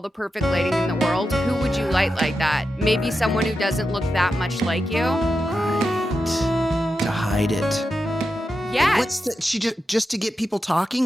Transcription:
0.41 0.63 F#1 loud
0.41 0.65 F#3 medium
0.41 0.65 A#3 medium
0.41 0.65 C#4 medium
0.41 0.70 C#4 medium
0.41 kick loud
0.41 closed hi-hat medium
0.41 muted conga soft
0.57 snare soft
0.71 1.15 A#1 medium
0.71 0.85 E4 medium
0.71 closed hi-hat medium
0.86 1.02 F#3 medium
0.86 1.02 A#3 medium
0.86 1.02 C#4 medium
1.01 1.15 D#4 medium
1.01 finger snap loud
1.01 snare loud
1.01 closed hi-hat medium
1.01 high conga soft
1.16 1.80 F#3 medium
1.16 1.80 A#3 medium
1.16 1.80 C#4 medium
1.31 1.53 F#1 medium
1.31 2.18 C#4 medium
1.31 kick medium
1.31 closed hi-hat medium
1.31 low conga medium
1.47 snare soft
1.61 1.83 C#2 medium
1.61 kick medium
1.61 closed hi-hat medium
1.91 2.13 F#2 medium
1.91 kick medium
1.91 snare soft
1.91 closed hi-hat medium
1.91 muted conga soft
2.19 2.44 C#2 medium
2.19 finger snap medium
2.19 snare loud
2.19 closed hi-hat medium
2.19 high conga medium
2.37 high conga medium
2.52 2.73 C2 medium
2.52 closed hi-hat medium
2.81 3.03 B1 medium
2.81 3.05 F#3 medium
2.81 3.05 B3 medium
2.81 3.06 D#4 loud
2.81 kick medium
2.81 closed hi-hat medium
2.81 muted conga soft
3.12 3.56 D#2 medium
3.12 closed hi-hat medium
3.12 muted conga soft
3.26 3.42 F#3 medium
3.26 3.42 B3 medium
3.26 3.42 D#4 medium
3.42 finger snap medium
3.42 snare loud
3.42 closed hi-hat medium
3.42 high conga medium
3.56 4.20 F#3 medium
3.56 4.20 B3 medium
3.56 4.21 D#4 medium
3.71 3.93 B1 medium
3.71 kick medium
3.71 closed hi-hat medium
3.71 low conga medium
3.88 snare soft
4.01 4.23 F#1 medium
4.01 4.31 C#4 medium
4.01 4.30 A#4 medium
4.01 kick medium
4.01 closed hi-hat loud
4.31 4.53 B2 medium
4.31 4.46 B3 medium
4.31 4.46 G#4 medium
4.31 kick medium
4.31 snare soft
4.31 closed hi-hat medium
4.31 muted conga soft
4.47 5.19 A#3 medium
4.47 5.18 F#4 medium
4.60 4.83 F#2 medium
4.60 finger snap medium
4.60 snare loud
4.60 closed hi-hat medium
4.60 high conga medium
4.77 high conga medium
4.91 5.13 F2 medium
4.91 5.54 E4 medium
4.91 closed hi-hat medium
5.21 5.43 E2 medium
5.21 5.45 G#3 medium
5.21 5.45 B3 medium
5.21 5.45 E4 medium
5.21 kick medium
5.21 closed hi-hat medium
5.21 muted conga soft
5.38 snare soft
5.51 5.95 G#2 medium
5.51 5.85 G#4 medium
5.51 closed hi-hat medium
5.51 muted conga soft
5.66 5.82 G#3 medium
5.66 5.82 B3 medium
5.66 5.82 E4 medium
5.81 6.05 F#4 loud
5.81 finger snap loud
5.81 snare loud
5.81 closed hi-hat medium
5.81 high conga medium
5.96 6.60 G#3 medium
5.96 6.60 B3 medium
5.96 6.60 E4 medium
6.05 6.14 F#4 medium
6.10 6.33 E2 medium
6.10 7.31 E4 medium
6.10 kick medium
6.10 closed hi-hat medium
6.10 low conga medium
6.26 snare soft
6.41 6.63 B1 medium
6.41 kick medium
6.41 closed hi-hat medium
6.71 6.93 E3 medium
6.71 kick medium
6.71 snare soft
6.71 closed hi-hat medium
6.71 muted conga soft
7.00 7.22 A1 medium
7.00 finger snap loud
7.00 snare loud
7.00 closed hi-hat medium
7.00 high conga medium
7.16 high conga medium
7.30 7.74 G#1 medium
7.30 7.91 G#3 medium
7.30 7.90 B3 medium
7.30 7.90 D#4 medium
7.30 kick loud
7.30 closed hi-hat medium
7.61 7.89 C#4 medium
7.61 closed hi-hat medium
7.61 muted conga soft
7.91 8.34 G#1 medium
7.91 8.07 D#4 medium
7.91 closed hi-hat medium
7.91 muted conga soft
8.05 8.21 G#3 medium
8.05 8.21 B3 medium
8.05 8.21 D#4 medium
8.05 8.48 E4 loud
8.21 finger snap loud
8.21 snare loud
8.21 closed hi-hat medium
8.21 high conga medium
8.35 8.80 G#3 medium
8.35 8.80 B3 medium
8.35 8.80 D#4 medium
8.49 8.72 B1 medium
8.49 9.65 F#4 loud
8.49 kick medium
8.49 closed hi-hat medium
8.49 low conga medium
8.80 9.02 F#1 loud
8.80 9.75 F#3 medium
8.80 9.75 A#3 medium
8.80 9.75 C#4 medium
8.80 kick medium
9.10 9.32 F#2 loud
9.10 muted conga soft
9.25 9.39 A#3 medium
9.25 9.39 F#4 medium
9.39 9.61 G#1 medium
9.39 9.54 G#4 medium
9.39 finger snap medium
9.39 high conga medium
9.55 9.98 C#4 medium
9.55 9.97 A#4 medium
9.55 high conga medium
9.69 9.91 G1 medium
9.69 snare medium
9.85 snare medium

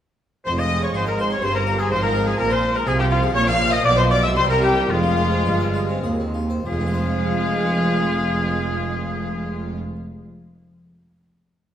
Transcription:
0.46 0.92 F1 medium
0.46 0.91 F2 medium
0.46 0.92 F2 medium
0.46 1.40 G#3 medium
0.46 0.61 C5 loud
0.46 0.58 C5 loud
0.46 0.51 C6 loud
0.58 0.71 F4 medium
0.58 0.83 D#5 loud
0.58 0.84 D#5 medium
0.58 0.83 D#6 loud
0.70 0.83 G#4 medium
0.81 0.95 C4 medium
0.81 0.96 C#5 medium
0.81 0.89 C#5 medium
0.81 0.95 C#6 medium
0.94 1.42 G#1 medium
0.94 1.39 G#2 medium
0.94 1.42 G#2 medium
0.94 1.07 F4 medium
0.94 1.00 C5 loud
0.94 1.07 C5 loud
0.94 1.07 C6 loud
1.06 1.20 A#4 medium
1.06 1.20 C5 medium
1.06 1.19 A#5 medium
1.18 1.32 F4 medium
1.18 1.32 C5 medium
1.18 1.26 C5 medium
1.18 1.31 C6 loud
1.30 1.43 C4 medium
1.30 1.44 C#5 medium
1.30 1.46 C#5 medium
1.30 1.43 C#6 medium
1.42 1.90 G1 medium
1.42 1.87 G2 medium
1.42 1.90 G2 medium
1.42 1.92 G3 medium
1.42 1.55 G#4 medium
1.42 1.55 C5 loud
1.42 1.56 C5 medium
1.42 1.55 C6 loud
1.54 1.68 C4 medium
1.54 1.81 A#4 medium
1.54 1.80 A#4 medium
1.54 1.79 A#5 loud
1.67 1.80 F4 medium
1.78 1.91 G#4 medium
1.78 1.91 C5 medium
1.78 1.91 G#5 medium
1.90 2.38 G#1 medium
1.90 2.35 G#2 medium
1.90 2.38 G#2 medium
1.90 2.39 F3 medium
1.90 2.03 C5 loud
1.90 2.04 C5 loud
1.90 2.02 C6 loud
2.02 2.15 C4 medium
2.02 2.26 A#4 medium
2.02 2.27 A#4 medium
2.02 2.27 A#5 loud
2.15 2.28 F4 medium
2.26 2.39 G#3 medium
2.26 2.39 G#4 medium
2.26 2.40 G#4 medium
2.26 2.39 G#5 loud
2.38 2.86 A#1 medium
2.38 2.83 A#2 medium
2.38 2.86 A#2 medium
2.38 2.86 F3 medium
2.38 2.51 C4 medium
2.38 2.51 A#4 medium
2.38 2.54 A#4 loud
2.38 2.51 A#5 loud
2.50 2.64 G#4 medium
2.50 2.75 C5 medium
2.50 2.77 C5 medium
2.50 2.75 C6 loud
2.63 2.76 C4 medium
2.75 2.88 G#3 medium
2.75 2.88 A#4 medium
2.75 2.89 A#4 loud
2.75 2.80 A#5 loud
2.86 3.34 C2 loud
2.86 3.31 C3 medium
2.86 3.35 C3 loud
2.86 4.33 F3 medium
2.86 3.00 F4 medium
2.86 2.92 G#4 loud
2.86 2.99 G#4 loud
2.86 2.92 G#5 loud
2.99 3.12 G#3 medium
2.99 3.05 G4 medium
2.99 3.11 G5 loud
3.11 3.24 C4 medium
3.11 3.22 F4 medium
3.11 3.19 F4 medium
3.11 3.35 F5 loud
3.23 3.36 G#4 medium
3.35 3.84 A#1 loud
3.35 3.80 A#2 medium
3.35 3.84 A#2 loud
3.35 3.47 C#5 loud
3.35 3.48 C#5 loud
3.35 3.47 C#6 loud
3.47 3.61 C#4 medium
3.47 3.72 F5 loud
3.47 3.74 F5 medium
3.47 3.72 F6 loud
3.60 3.73 G4 medium
3.72 3.84 D#5 loud
3.72 3.85 D#5 loud
3.72 3.85 D#6 loud
3.84 4.35 B1 medium
3.84 4.32 B2 medium
3.84 4.35 B2 loud
3.84 3.91 D5 loud
3.84 3.97 D5 loud
3.84 3.97 D6 loud
3.97 4.11 B3 medium
3.97 4.10 C5 loud
3.97 4.11 C5 loud
3.97 4.03 C6 loud
4.10 4.24 F4 medium
4.10 4.23 D5 loud
4.10 4.24 D5 medium
4.10 4.23 D6 loud
4.23 4.36 G#3 medium
4.23 4.29 E5 loud
4.23 4.36 E6 loud
4.35 4.90 C2 loud
4.35 4.85 C3 medium
4.35 4.90 C3 medium
4.35 4.89 G3 medium
4.35 4.49 C5 loud
4.35 4.42 C5 loud
4.35 4.49 C6 loud
4.49 4.63 E4 medium
4.49 4.62 A#4 medium
4.49 4.63 A#4 loud
4.49 4.63 A#5 loud
4.62 4.77 G4 medium
4.62 4.91 G4 loud
4.62 4.90 G4 medium
4.62 4.89 G5 loud
4.75 4.89 A#3 medium
4.89 5.45 F1 medium
4.89 5.45 F2 medium
4.89 5.42 F2 medium
4.89 6.41 G#3 medium
4.89 6.03 F4 loud
4.89 6.05 F4 loud
4.89 6.02 F5 loud
5.03 5.18 F4 medium
5.17 5.32 G#4 medium
5.31 5.46 C4 medium
5.45 6.05 G1 medium
5.45 6.00 G2 medium
5.45 6.05 G2 medium
5.45 5.61 F4 medium
5.60 5.76 C5 medium
5.74 5.90 F4 medium
5.89 6.05 C4 medium
6.03 6.62 D#2 medium
6.03 6.66 D#2 medium
6.03 6.20 G#4 medium
6.20 6.36 C4 medium
6.34 6.51 F4 medium
6.50 6.66 C5 medium
6.66 9.77 F1 medium
6.66 9.76 F2 medium
6.66 9.75 F3 medium
6.66 9.77 G#3 medium
6.66 9.77 F4 medium
6.66 9.76 G#4 loud
6.66 9.76 F5 loud
6.73 9.82 G#3 medium
6.80 9.89 C4 medium
6.87 9.96 F4 medium
6.94 10.03 C5 medium

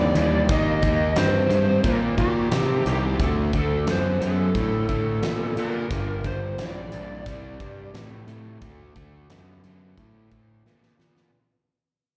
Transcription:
0.00 0.12 D#2 medium
0.00 0.12 G2 medium
0.00 0.13 E3 medium
0.00 0.46 D5 medium
0.15 0.49 D#2 medium
0.15 0.47 G2 medium
0.15 0.47 E3 medium
0.15 closed hi-hat medium
0.49 0.79 D#2 medium
0.49 0.80 D#3 medium
0.49 0.81 A#3 loud
0.49 1.14 D#5 loud
0.49 kick loud
0.49 closed hi-hat medium
0.83 1.13 D#2 medium
0.83 1.14 D#3 medium
0.83 1.13 A#3 medium
0.83 kick medium
0.83 closed hi-hat medium
1.16 1.47 G2 medium
1.16 1.47 D#3 medium
1.16 1.47 C4 medium
1.16 1.81 C5 medium
1.16 snare loud
1.16 closed hi-hat medium
1.49 1.80 G2 medium
1.49 1.81 D#3 medium
1.49 1.81 C4 medium
1.49 closed hi-hat medium
1.84 2.14 A#2 medium
1.84 2.15 D#3 medium
1.84 2.15 A#3 loud
1.84 1.96 A#4 medium
1.84 kick loud
1.84 closed hi-hat medium
2.18 2.48 A#2 medium
2.18 2.49 D#3 medium
2.18 2.49 A#3 medium
2.18 2.88 G4 medium
2.18 kick medium
2.18 closed hi-hat medium
2.52 2.82 C3 medium
2.52 2.83 D#3 medium
2.52 2.83 C4 medium
2.52 snare loud
2.52 closed hi-hat medium
2.86 3.16 C2 medium
2.86 3.17 D#3 medium
2.86 3.17 C4 medium
2.86 3.19 G4 medium
2.86 closed hi-hat medium
3.19 3.49 D2 medium
3.19 3.51 D3 medium
3.19 3.51 A3 medium
3.19 3.32 A4 loud
3.19 kick loud
3.19 closed hi-hat medium
3.53 3.83 D2 medium
3.53 3.85 D3 medium
3.53 3.85 A3 medium
3.53 kick medium
3.53 closed hi-hat medium
3.58 3.90 A4 medium
3.87 4.17 F#2 medium
3.87 4.19 D3 medium
3.87 4.19 B3 medium
3.87 4.24 C5 medium
3.87 snare loud
3.87 closed hi-hat medium
4.21 4.51 F#2 medium
4.21 4.52 D3 medium
4.21 4.52 B3 medium
4.21 5.59 A4 medium
4.21 closed hi-hat medium
4.55 4.85 A2 medium
4.55 4.86 D3 medium
4.55 4.86 A3 loud
4.55 kick loud
4.55 closed hi-hat medium
4.89 5.19 A2 medium
4.89 5.20 D3 medium
4.89 5.20 A3 medium
4.89 kick medium
4.89 closed hi-hat medium
5.22 5.52 A#2 medium
5.22 5.53 D3 medium
5.22 5.54 B3 medium
5.22 snare loud
5.22 closed hi-hat medium
5.56 5.86 A#2 medium
5.56 5.88 D3 medium
5.56 5.88 B3 medium
5.56 6.26 A#4 medium
5.56 closed hi-hat medium
5.91 6.21 G1 medium
5.91 6.22 G2 medium
5.91 6.22 D3 medium
5.91 kick loud
5.91 closed hi-hat loud
6.24 6.54 G1 medium
6.24 6.55 G2 medium
6.24 6.55 D3 medium
6.24 6.60 C5 medium
6.24 kick medium
6.24 closed hi-hat medium
6.58 6.89 A#1 medium
6.58 6.89 G2 medium
6.58 6.89 E3 medium
6.58 7.91 D5 medium
6.58 snare loud
6.58 closed hi-hat medium
6.92 7.23 A#1 medium
6.92 7.23 G2 medium
6.92 7.23 E3 medium
6.92 closed hi-hat medium
7.26 7.56 C2 medium
7.26 7.57 C3 medium
7.26 7.57 G3 loud
7.26 kick loud
7.26 closed hi-hat loud
7.60 7.90 G2 medium
7.60 7.91 C3 medium
7.60 7.91 G3 medium
7.60 kick medium
7.60 closed hi-hat medium
7.94 8.24 A2 medium
7.94 8.25 C3 medium
7.94 8.25 A3 medium
7.94 snare loud
7.94 closed hi-hat medium
8.27 8.58 A2 medium
8.27 8.58 C3 medium
8.27 8.58 A3 medium
8.27 closed hi-hat medium
8.61 8.92 D2 medium
8.61 8.92 D3 medium
8.61 8.93 A3 medium
8.61 kick loud
8.61 closed hi-hat loud
8.96 9.26 D2 medium
8.96 9.27 D3 medium
8.96 9.27 A3 medium
8.96 kick medium
8.96 closed hi-hat medium
9.30 9.60 F#2 medium
9.30 9.60 D3 medium
9.30 9.61 B3 medium
9.30 snare loud
9.30 closed hi-hat medium
9.64 9.94 F#2 medium
9.64 9.95 D3 medium
9.64 9.95 B3 medium
9.64 closed hi-hat medium
9.97 10.28 A2 medium
9.97 10.29 D3 medium
9.97 10.29 A3 loud
9.97 kick loud
9.97 closed hi-hat medium
10.31 10.62 A2 medium
10.31 10.63 D3 medium
10.31 10.63 A3 medium
10.31 kick medium
10.31 closed hi-hat soft
10.66 10.96 A#2 medium
10.66 10.97 D3 medium
10.66 10.97 B3 medium
10.66 snare medium
10.83 snare medium
10.99 11.29 A#2 medium
10.99 11.30 D3 medium
10.99 11.30 B3 medium
10.99 snare medium
11.17 snare medium

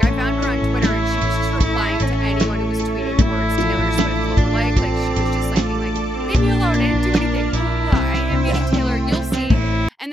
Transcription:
0.00 0.58 A1 medium
0.00 3.18 A2 medium
0.00 0.81 A3 medium
0.00 0.11 C4 medium
0.00 0.42 E4 medium
0.00 1.60 A4 medium
0.00 6.31 A4 medium
0.00 3.15 C#5 medium
0.00 3.15 E5 medium
0.00 3.15 C#6 medium
0.00 kick loud
0.00 closed hi-hat medium
0.05 0.85 C#4 loud
0.42 1.59 E4 medium
0.42 1.20 E4 medium
0.42 closed hi-hat medium
0.62 1.17 A1 medium
0.82 2.36 A3 medium
0.82 1.99 C#4 medium
0.82 1.61 E4 loud
0.82 snare loud
0.82 closed hi-hat medium
1.21 1.96 A1 medium
1.21 2.39 E4 medium
1.21 closed hi-hat medium
1.60 3.14 E4 medium
1.60 2.04 E4 loud
1.60 2.80 A4 medium
1.60 kick medium
1.60 closed hi-hat medium
2.00 3.15 A1 medium
2.00 3.27 C#4 medium
2.00 2.43 C#4 loud
2.00 closed hi-hat medium
2.40 2.99 A3 medium
2.40 3.27 E4 medium
2.40 snare loud
2.40 closed hi-hat medium
2.79 4.76 A4 medium
2.79 closed hi-hat medium
3.00 3.21 C#4 loud
3.18 3.74 A1 loud
3.18 6.34 A2 medium
3.18 3.96 A3 medium
3.18 4.40 E4 loud
3.18 6.31 D5 medium
3.18 7.88 A5 medium
3.18 7.88 D6 medium
3.18 kick loud
3.18 closed hi-hat loud
3.58 5.12 F3 medium
3.58 4.37 F4 medium
3.58 closed hi-hat medium
3.77 4.33 A1 medium
3.98 5.52 A3 medium
3.98 5.16 D4 medium
3.98 snare loud
3.98 closed hi-hat medium
4.37 5.12 A1 loud
4.37 4.79 D4 loud
4.37 5.55 F4 medium
4.37 kick medium
4.37 closed hi-hat medium
4.76 5.59 C4 loud
4.76 6.30 F4 medium
4.76 5.93 A4 medium
4.76 kick medium
4.76 closed hi-hat medium
5.16 6.31 A1 loud
5.16 6.42 D4 medium
5.16 closed hi-hat medium
5.55 6.16 A3 medium
5.55 6.42 F4 medium
5.55 snare loud
5.55 closed hi-hat medium
5.95 6.42 A4 medium
5.95 closed hi-hat medium
6.16 6.37 C4 medium
6.34 6.90 A#1 medium
6.34 7.92 A#2 medium
6.34 6.72 A#3 medium
6.34 7.54 D4 loud
6.34 7.91 A#4 medium
6.34 7.91 D5 medium
6.34 kick loud
6.34 closed hi-hat loud
6.74 7.12 A#3 medium
6.74 7.53 F4 medium
6.74 closed hi-hat medium
6.94 7.49 A#1 medium
7.14 7.90 A#3 medium
7.14 8.00 D4 medium
7.14 snare loud
7.14 closed hi-hat medium
7.53 7.90 A#1 loud
7.53 8.68 E4 medium
7.53 closed hi-hat medium
7.91 8.29 C2 loud
7.91 9.50 C3 medium
7.91 8.31 C4 medium
7.91 9.48 C5 medium
7.91 9.48 E5 medium
7.91 9.48 G5 medium
7.91 9.48 E6 medium
7.91 kick medium
7.91 snare medium
8.14 snare medium
8.31 9.46 C2 medium
8.31 9.89 C4 medium
8.31 8.70 C4 medium
8.53 snare medium
8.71 9.28 A3 medium
8.71 9.48 C4 medium
8.71 9.89 E4 medium
8.71 snare medium
9.11 9.89 C5 medium
9.11 snare loud
9.32 9.50 C4 medium
9.32 snare medium
9.50 9.89 A1 loud
9.50 9.89 A2 medium
9.50 9.89 A3 medium
9.50 9.89 E4 loud
9.50 kick loud
9.50 crash loud

